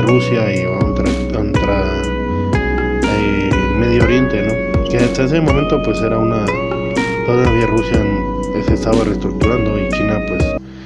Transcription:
Already playing: 808-style bass B2, tine electric piano F#3 B3 C#4 D#4 G#4, ambient pad G#3 B3 D#4
0.07 synth pluck B4, clean electric guitar C#5, closed hi-hat
0.56 closed hi-hat
0.79 808-style bass B1, tine electric piano F#3 B3 C#4 D#4 G#4, kick
1.06 snare, closed hi-hat
1.53 808-style bass B1, tine electric piano F#3 B3 C#4 D#4 G#4, clean electric guitar B4, kick, closed hi-hat
2.04 closed hi-hat
2.28 808-style bass F#2
2.51 808-style bass B1, tine electric piano F#3 B3 C#4 D#4 F#4, clean electric guitar G#4, kick, closed hi-hat
2.78 cross-stick
3.02 clean electric guitar A#4, snare, closed hi-hat
3.50 808-style bass B1, tine electric piano F#3 B3 C#4 D#4 G#4, clean electric guitar B4, kick, closed hi-hat
3.99 808-style bass F#1, tine electric piano F#3 A#3 C#4 F4 G#4, ambient pad F#3 F4 G#4 A#5, clean electric guitar C#5, kick, closed hi-hat
4.49 closed hi-hat
4.73 808-style bass F#1, tine electric piano F#3 A#3 C#4 F4 A#4, kick
4.99 snare, closed hi-hat
5.46 808-style bass F#1, tine electric piano F#3 A#3 C#4 F4 G#4, clean electric guitar D#5, kick, closed hi-hat
5.97 closed hi-hat
6.45 tine electric piano A#2 F#3 C#4 F4 G#4, clean electric guitar C#5, closed hi-hat
6.71 cross-stick
6.96 clean electric guitar A#4, snare, closed hi-hat
7.45 808-style bass F#1, clean electric guitar B4, kick, closed hi-hat
7.61 closed hi-hat
7.77 closed hi-hat
7.92 808-style bass G#1, tine electric piano F#3 B3 C#4 D#4 B4, ambient pad F#3 G#3 B3, kick, closed hi-hat
8.43 808-style bass F#1, closed hi-hat
8.66 808-style bass G#1, tine electric piano F#3 B3 C#4 D#4 G#4, kick
8.92 snare, closed hi-hat
9.40 808-style bass G#1, tine electric piano F#3 A#3 C#4 D#4 G#4, clean electric guitar C#5, kick, closed hi-hat
9.47 tine electric piano B3
9.91 clean electric guitar D#5, closed hi-hat
10.38 808-style bass G#1, tine electric piano F#3 B3 C#4 D#4 A#4, synth pluck C#5, kick, closed hi-hat

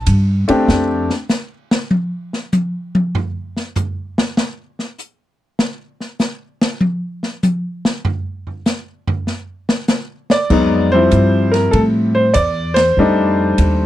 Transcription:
0.06 upright bass G2, kick, hi-hat pedal, ride
0.48 upright piano A3 C4 D4 G4, muted upright bass stroke, ride
0.68 upright bass F2, snare
1.10 snare
1.29 snare, hi-hat pedal
1.71 snare
1.91 high tom
2.33 snare
2.52 hi-hat pedal, high tom
2.95 high tom
3.15 floor tom
3.57 snare
3.76 floor tom, hi-hat pedal
4.18 snare
4.37 snare
4.79 snare
4.98 hi-hat pedal
5.59 snare
6.00 snare
6.19 snare, hi-hat pedal
6.61 snare
6.81 high tom
7.23 snare
7.43 hi-hat pedal, high tom
7.85 snare
8.05 floor tom
8.47 floor tom
8.66 snare, hi-hat pedal
9.08 floor tom
9.27 snare
9.69 snare
9.88 snare, hi-hat pedal
10.30 upright piano D5, snare
10.50 upright bass F2, upright piano F#3 G#3 B3 D#4, kick, crash
10.92 upright piano F3 G3 C4 E4 C5
11.11 upright bass G2, kick, hi-hat pedal, ride
11.52 upright piano A#4, snare, ride
11.71 upright bass A2, upright piano A4, kick, ride
12.15 upright piano C5
12.34 upright bass E2, upright piano D5, kick, hi-hat pedal, ride
12.74 upright piano C5, snare, ride
12.97 upright bass F2, upright piano G3 A3 D4 D#4
13.58 upright bass D#2, kick, hi-hat pedal, ride

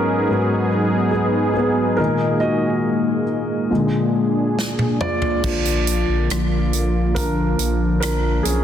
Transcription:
Already playing: grand piano G#2 F#3 B3 C#4 D#4 F#4 A#4 B4 C#5, analog synth pad F#3 B3 D#4 G#4
0.28 grand piano G#2 F#3 B3
1.11 grand piano B3 G#4
1.54 grand piano B3 G#4
1.97 grand piano A#2 D#3 G#3 D#4 A#4, analog synth pad G#3 A#3
2.40 grand piano F#4 D#5
3.70 grand piano A#2 D3 G#3, analog synth pad D4 G#4
4.59 snare
4.79 high tom
5.01 grand piano F4 D5, mid tom
5.22 floor tom
5.44 sub bass A#1, analog synth pad D3 F3 A#3 F4, grand piano F3 A#3 D4, kick, crash
5.65 closed hi-hat
5.87 closed hi-hat
6.09 sub bass A#1
6.30 sub bass A#1, cross-stick, closed hi-hat
6.73 closed hi-hat
7.15 grand piano D4 A#4, kick, closed hi-hat
7.59 sub bass A#1, closed hi-hat
8.00 grand piano D4 A#4, cross-stick, closed hi-hat
8.43 sub bass B1, grand piano C#4 G#4, closed hi-hat

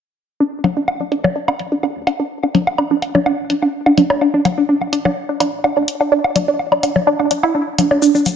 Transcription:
0.40 synth arpeggio sound D4
0.64 analog synth bass D2, synth arpeggio sound D4, closed hi-hat, low conga, low woodblock
0.77 analog synth bass A1, synth arpeggio sound D4
0.88 low woodblock
1.00 synth arpeggio sound D4
1.12 synth arpeggio sound D4, closed hi-hat
1.24 high bongo, low conga, low woodblock
1.35 synth arpeggio sound D4
1.48 synth arpeggio sound D4, high woodblock, low woodblock
1.59 analog synth bass A1, closed hi-hat
1.72 synth arpeggio sound D4
1.83 synth arpeggio sound D4, low woodblock
1.96 analog synth bass D2
2.07 synth arpeggio sound D4, closed hi-hat, low woodblock
2.19 synth arpeggio sound D4
2.43 synth arpeggio sound D4, low woodblock
2.55 analog synth bass D2, synth arpeggio sound D4, closed hi-hat, low conga
2.67 analog synth bass A1, low woodblock
2.78 synth arpeggio sound D4, high woodblock
2.91 synth arpeggio sound D4
3.02 closed hi-hat, low woodblock
3.15 synth arpeggio sound D4, high bongo, low conga
3.26 analog synth bass A1, synth arpeggio sound D4, low woodblock
3.39 analog synth bass A1
3.50 synth arpeggio sound D4, closed hi-hat
3.62 synth arpeggio sound D4, low woodblock
3.86 synth arpeggio sound D4, low woodblock
3.97 analog synth bass D2, synth arpeggio sound D4, closed hi-hat, low conga
4.10 analog synth bass D2, high bongo, high woodblock
4.21 synth arpeggio sound D4, low woodblock
4.34 synth arpeggio sound D4
4.45 analog synth bass D2, closed hi-hat, low conga, low woodblock
4.58 analog synth bass A1, synth arpeggio sound D4
4.69 synth arpeggio sound D4
4.81 low woodblock
4.93 synth arpeggio sound D4, closed hi-hat
5.05 synth arpeggio sound D4, high bongo, low conga, low woodblock
5.29 synth arpeggio sound D4
5.40 analog synth bass A1, synth arpeggio sound D4, closed hi-hat, high woodblock, low woodblock
5.64 synth arpeggio sound D4, low woodblock
5.77 analog synth bass D2, synth arpeggio sound D4
5.88 closed hi-hat
6.01 synth arpeggio sound D4, low woodblock
6.12 synth arpeggio sound D4
6.24 low woodblock
6.35 analog synth bass D2, synth arpeggio sound D4, closed hi-hat, low conga
6.48 analog synth bass A1, synth arpeggio sound D4
6.59 low woodblock
6.72 synth arpeggio sound D4, high woodblock
6.83 synth arpeggio sound D4, closed hi-hat, low woodblock
6.96 high bongo, low conga
7.07 analog synth bass A1, synth arpeggio sound D4
7.19 analog synth bass A1, synth arpeggio sound D4, low woodblock
7.31 synth arpeggio sound D4, closed hi-hat
7.43 synth arpeggio sound E4, low woodblock
7.55 synth arpeggio sound D4
7.78 analog synth bass D2, synth arpeggio sound D4, closed hi-hat, low conga, low woodblock
7.91 analog synth bass D2, synth arpeggio sound D4, high bongo
8.02 synth arpeggio sound D4, shaker
8.15 synth arpeggio sound D4, shaker
8.26 analog synth bass D2, closed hi-hat, low conga, low woodblock, shaker

